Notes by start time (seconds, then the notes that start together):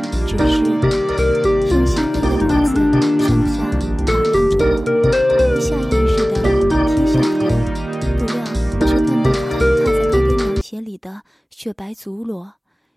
Already playing: D#3 G3 A#3 D4 F4 G4
0.03 snare, closed hi-hat
0.12 A#1, open hi-hat, tambourine
0.30 G1, closed hi-hat
0.38 C2 C3 D#3 A#3 D#4 G4 A#4 D5, kick, closed hi-hat, tambourine
0.56 closed hi-hat
0.65 C3, closed hi-hat
0.82 C3 D#4 G4 A#4 D5, kick, closed hi-hat
0.91 snare, clap, closed hi-hat, tambourine
1.09 C2 D#4 A#4 D5, closed hi-hat
1.18 C2 A#4, open hi-hat, tambourine
1.35 closed hi-hat
1.44 G4, kick, closed hi-hat, tambourine
1.62 closed hi-hat
1.70 C2 F4, closed hi-hat, tambourine
1.88 kick, closed hi-hat
1.96 D#4, snare, clap, closed hi-hat, tambourine
2.14 A#1, kick, snare, closed hi-hat
2.22 C2 D#3 G3 A#3 D4 D#4 F4 G4 D5, open hi-hat, tambourine
2.40 G1 D#4, closed hi-hat
2.49 C2 D4 D#4 G4 D5, kick, closed hi-hat, tambourine
2.67 C4, closed hi-hat
2.76 C3 D4, kick, closed hi-hat
2.93 C3 D#4 G4 D5, closed hi-hat
3.02 snare, clap, closed hi-hat, tambourine
3.19 A#2 D#4 G4 D5, closed hi-hat
3.28 A#2, kick, snare, open hi-hat, tambourine
3.45 kick, closed hi-hat
3.54 closed hi-hat, tambourine
3.72 C2, closed hi-hat
3.81 A#1, kick, closed hi-hat, tambourine
3.98 C2, closed hi-hat
4.07 A#1 A4, snare, clap, closed hi-hat, tambourine
4.25 snare, closed hi-hat
4.33 F1 G4, open hi-hat, tambourine
4.51 G1, closed hi-hat
4.59 C2 C3 D#3 A#3 D4 D#4 G4 A#4 D5, kick, closed hi-hat, tambourine
4.77 closed hi-hat
4.86 C3 A#4, closed hi-hat
5.03 C3 D#4 A#4 D5, kick, closed hi-hat
5.12 C5, snare, clap, closed hi-hat, tambourine
5.30 C2 D#4 A#4 D5, closed hi-hat
5.39 C2 A#4, open hi-hat, tambourine
5.56 closed hi-hat
5.65 kick, closed hi-hat, tambourine
5.83 closed hi-hat
5.91 C2 A4, closed hi-hat, tambourine
6.09 kick, closed hi-hat
6.17 snare, clap, closed hi-hat, tambourine
6.35 A#1, kick, snare, closed hi-hat
6.43 C2 D#3 G3 A#3 D#4 F4 G4 D5, open hi-hat, tambourine
6.61 G1, closed hi-hat
6.70 C2 D#4 G4 D5, kick, closed hi-hat, tambourine
6.88 closed hi-hat
6.97 C3, kick, closed hi-hat
7.14 C3 D#4 G4 D5, closed hi-hat
7.23 snare, clap, closed hi-hat, tambourine
7.40 A#2 D#4 G4 D5, closed hi-hat
7.49 A#2, kick, open hi-hat, tambourine
7.67 kick, closed hi-hat
7.75 closed hi-hat, tambourine
7.93 closed hi-hat
8.02 C2, kick, closed hi-hat, tambourine
8.19 closed hi-hat
8.28 snare, clap, closed hi-hat, tambourine
8.46 snare, closed hi-hat
8.54 A#1, open hi-hat, tambourine
8.72 G1, closed hi-hat
8.80 C2 C3 D#3 A#3 D#4 G4 A#4 D5, kick, closed hi-hat, tambourine
8.98 closed hi-hat
9.07 C3, closed hi-hat
9.24 C3 D#4 G4 A#4 D5, kick, closed hi-hat
9.34 snare, clap, closed hi-hat, tambourine
9.51 C2 D#4 A#4 D5, closed hi-hat
9.60 C2 A#4, open hi-hat, tambourine
9.77 closed hi-hat
9.86 A4, kick, closed hi-hat, tambourine
10.04 closed hi-hat
10.12 C2 G4, closed hi-hat, tambourine
10.30 kick, closed hi-hat
10.39 snare, clap, closed hi-hat, tambourine
10.56 A#1, kick, snare, closed hi-hat